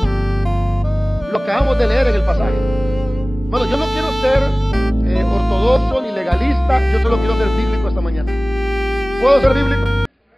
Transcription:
0.00 G1 F3 A#3 C4
0.05 G4 A4 D5
0.45 F4
0.84 D#4
1.21 D4, muted fingered electric bass stroke
1.60 A1
2.34 G1 F3 A#3 C4
2.39 C4 D4
2.43 G#4
2.49 A4
3.56 A4
4.35 G1
4.71 A1 G3 A3 G4
4.76 C4 D#4
4.80 A4
5.15 F4
5.91 D#4
6.31 C2 F4
6.70 G4
7.05 G3 A3 A#4
7.09 A1 C4 D#4 A4
7.15 F4
8.27 G4
9.05 F1
9.41 G1 F3 A#3
9.46 C4 D4 A#4
9.50 G#4
9.57 A5
9.85 A#4

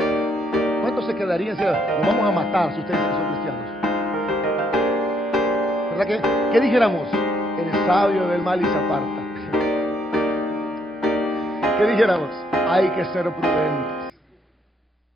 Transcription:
Already playing: A#3 D#4 G4
0.00 D5
0.53 A#3 D#4 G4 D5
1.58 D5 G5
1.73 C5 F5
1.88 A#4 D#5
2.03 G#3 D#4 F4 C5
2.93 G#3 D#4 F4 C5
3.83 G#3 D#4 F4 C5
4.13 F4 A#4
4.28 G4 C5
4.43 A#4 D#5
4.58 C5 F5
4.73 A#3 D4 G4 G#4 C5
5.33 A#3 D4 G4 G#4 C5
6.23 A#3 D4 G4 G#4 C5
7.13 G#3 D#4 G4 C5
7.73 G#3 D#4 G4 C5
8.63 G#3 D#4 G4 C5
9.53 A#3 D#4 G4 C5
9.60 D5
10.13 A#3 D#4 G4 D5
11.02 A#3 D#4 G4 D5
11.63 C4 F4 G#4 D#5
12.53 C4 F4 G#4 D#5
13.43 C4 F4 G#4 D#5

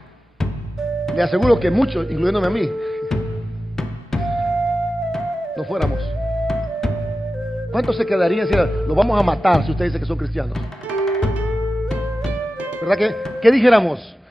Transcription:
0.06 darbuka ka
0.40 A1, darbuka dum, frame drum
0.78 D5
1.08 darbuka tek, frame drum
1.42 A1, darbuka dum, frame drum
1.61 C5
1.94 A#4, darbuka ka
2.27 darbuka ka
2.44 A4, darbuka tek, frame drum
2.61 darbuka ka
2.78 darbuka ka
3.11 A1, frame drum, darbuka dum
3.78 darbuka tek, frame drum
4.13 A1, frame drum, darbuka dum
4.17 F5
4.65 darbuka ka
4.99 E5, darbuka ka
5.14 darbuka tek, frame drum
5.19 F5
5.33 E5, darbuka ka
5.45 D5
5.49 darbuka ka
5.55 C5
5.67 D5
5.76 C5
5.82 A1, frame drum, darbuka dum
5.89 C5
6.03 D5
6.16 E5
6.50 darbuka tek, frame drum
6.67 D5
6.83 A1, frame drum, darbuka dum
7.34 C5, darbuka ka
7.68 A#4, darbuka ka
7.84 A4 A#4, darbuka tek, frame drum
8.03 darbuka ka
8.20 darbuka ka
8.52 A1, frame drum, darbuka dum
8.88 darbuka ka
9.20 darbuka tek, frame drum
9.53 A1, darbuka dum, frame drum
10.05 darbuka ka
10.22 darbuka ka
10.39 darbuka ka
10.55 darbuka tek, frame drum
10.63 darbuka ka
10.72 darbuka tek
10.81 A4, darbuka ka
10.89 G4, darbuka tek
10.98 darbuka ka
11.07 darbuka tek
11.15 darbuka ka
11.22 A1 A4, darbuka dum, frame drum
11.31 G4
11.36 A4
11.88 C5, darbuka tek, frame drum
12.22 D5, frame drum
12.56 C5
12.60 C5
12.67 D5
12.73 C5
12.92 darbuka ka
13.10 darbuka ka
13.25 darbuka tek, frame drum
13.44 darbuka ka

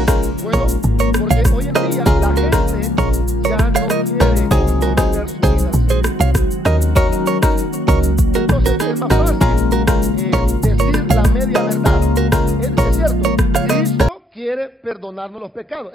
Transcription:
Already playing: A#1 C#3 F3 G#3 A#3 F4
0.07 G#3 C#4 F4 A#4, kick, cross-stick, shaker
0.23 shaker
0.38 shaker
0.53 A#1 G#3 C#4 F4 A#4 C#5, kick, shaker
0.69 shaker
0.83 G#1, shaker
0.99 A#4 C#5, shaker
1.14 cross-stick, shaker
1.30 A#1 C#5 F5, shaker
1.45 kick, cross-stick, shaker
1.61 shaker
1.75 G#3 C#4 F4 A#4 C5 D#5, cross-stick, shaker
1.92 shaker
2.06 C#2 G#3 A#3 C#4 F4 G#4 A#4, kick, shaker
2.23 shaker
2.36 F#4 A#4, shaker
2.52 G#3 C#4 F4 A#4, kick, cross-stick, shaker
2.68 shaker
2.83 shaker
2.98 A#1 G#3 C#4 F4 A#4 C#5, kick, shaker
3.13 shaker
3.28 shaker
3.44 A#4 C#5, shaker
3.59 G#1, kick, cross-stick, shaker
3.75 C#5 F5, cross-stick, shaker
3.90 A#4 D#5, cross-stick, shaker
4.06 shaker
4.20 A#1 G#3 C#4 F4 A#4 C#5, cross-stick, shaker
4.37 shaker
4.51 C2 D#3 F#3 C4 D#4 F#4 G#4, kick, shaker
4.68 shaker
4.81 F#4 A#4, shaker
4.97 F#3 C4 D#4 G#4, kick, cross-stick, shaker
5.13 shaker
5.28 shaker
5.42 C2 F#3 C4 D#4 G#4 C5, kick, shaker
5.59 shaker
5.73 A#1, shaker
5.89 G#4 C5, shaker
6.04 cross-stick, shaker
6.20 C2 C#5 F5, shaker
6.35 kick, cross-stick, shaker
6.51 shaker
6.65 D#2 F#3 A#3 C#4 D#4 A#4 D#5, cross-stick, shaker
6.82 shaker
6.96 F#3 C#4 D#4 A#4 C#5, kick, shaker
7.13 shaker
7.26 A#4 C#5, shaker
7.42 F#3 C#4 D#4 A#4, kick, cross-stick, shaker
7.58 shaker
7.73 shaker
7.87 C#2 F#3 C#4 D#4 A#4 C#5, kick, shaker
8.03 shaker
8.18 kick, shaker
8.34 F#4 A#4, shaker
8.49 A#1, kick, cross-stick, shaker
8.66 F#4 A#4, shaker
8.80 D#4 G#4, cross-stick, shaker
8.96 shaker
9.10 G#1 F#3 C#4 D#4 F#4 A#4, cross-stick, shaker
9.27 shaker
9.41 A#1 C#3 F3 G#3 C#4 F4 G#4 A#4, kick, shaker
9.58 shaker
9.71 F#4 A#4, shaker
9.87 G#3 C#4 F4 A#4, kick, cross-stick, shaker
10.03 shaker
10.18 shaker
10.33 A#1 G#3 C#4 F4 A#4 C#5, kick, shaker
10.48 shaker
10.63 G#1, shaker
10.79 A#4 C#5, shaker
10.94 cross-stick, shaker
11.10 A#1 C#5 F5, shaker
11.25 kick, cross-stick, shaker
11.41 shaker
11.55 G#3 C#4 F4 A#4 C5 D#5, cross-stick, shaker
11.71 shaker
11.85 C#2 F3 G#3 C#4 F4 G#4 A#4, kick, shaker
12.02 shaker
12.16 F#4 A#4, shaker
12.32 G#3 C#4 F4 A#4, kick, cross-stick, shaker
12.47 shaker
12.63 shaker
12.77 A#1 G#3 C#4 F4 A#4 C#5, kick, shaker
12.93 shaker
13.07 shaker
13.24 A#4 C#5, shaker
13.38 G#1, kick, cross-stick, shaker
13.55 C#5 F5, cross-stick, shaker
13.69 A#4 D#5, cross-stick, shaker
13.86 shaker
14.00 A#1 G#3 C#4 F4 A#4 C#5, cross-stick, shaker

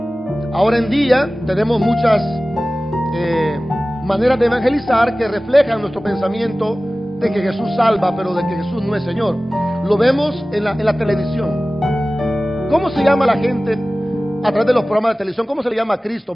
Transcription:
Already playing: A2 A3 D#4 C5 D#5 F5
0.26 D2 F4 D5
0.67 A2
1.04 F3
1.41 D#2
1.79 A#2 F5
2.16 G3
2.54 D#2 C5 A5
2.92 A#2 A#5
3.31 G3 A#5
3.70 D2 F#5 A5
4.09 A2
4.48 F#3 G5
4.87 A2 F#5
5.66 D3
6.05 G2 A#4 G5
6.44 D3
6.83 A#3
7.21 G2 G4 D#5
7.59 D#3 F5
7.99 D#4 G5
8.36 F2 C5 A5
8.77 C3
9.17 A3
9.51 F2 D5 A#5
9.92 D3
10.32 F4
10.70 D#2
11.05 A#2 D#5
11.42 G3 D#5
11.82 D2 A4 F#5
12.19 A2 D5
12.57 F#3
12.96 G2 A#4 G5
13.34 D3
13.74 A#3
14.13 D3
14.52 D5

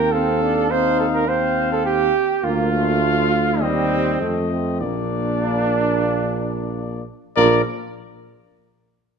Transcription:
Already playing: D#2 A#3 C4 A#4 G5
0.12 C4 A4 F5
0.42 D4
0.71 C4 D#4 C5 F5
1.00 A4
1.14 A#4
1.28 C4 C5 F5
1.72 A4
1.85 G4
2.43 D2 A#3 F4 F5
2.73 A3
3.02 A3
3.61 D#2 G3 C4 D#5
4.21 F2 A3 D#5
4.52 C4
4.82 A#1 A#3 D4 D5
7.36 A#1 F3 A#3 A#4 D5

